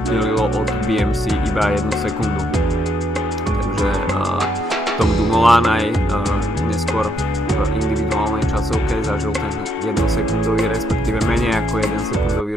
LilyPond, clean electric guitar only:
\new Staff \with { instrumentName = "Clean electric guitar" } { \time 4/4 \key e \mixolydian \tempo 4 = 97 <b, a d' fis'>8 <a d' fis'>8 <b, a d' fis'>8 <a d' fis'>8 <b, a d' fis'>8 <a d' fis'>8 <b, a d' fis'>8 <a d' fis'>8 | <e b d' gis'>8 <b d' gis'>8 <e b d' gis'>8 <b d' gis'>8 <e b d' gis'>8 <b d' gis'>8 <e b d' gis'>8 <b d' gis'>8 | <e b d' gis'>8 <b d' gis'>8 <e b d' gis'>8 <b d' gis'>8 <e b d' gis'>8 <b d' gis'>8 <e b d' gis'>8 <b d' gis'>8 | <d cis' fis' a'>8 <cis' fis' a'>8 <d cis' fis' a'>8 <cis' fis' a'>8 <cis' fis' a'>8 <cis' fis' a'>8 <d cis' fis' a'>8 <cis' fis' a'>8 |
<a cis' e' gis'>8 <cis' e' gis'>8 <a cis' e' gis'>8 <cis' e' gis'>8 <a cis' e' gis'>8 <cis' e' gis'>8 <a cis' e' gis'>8 <b d' a'>8 | }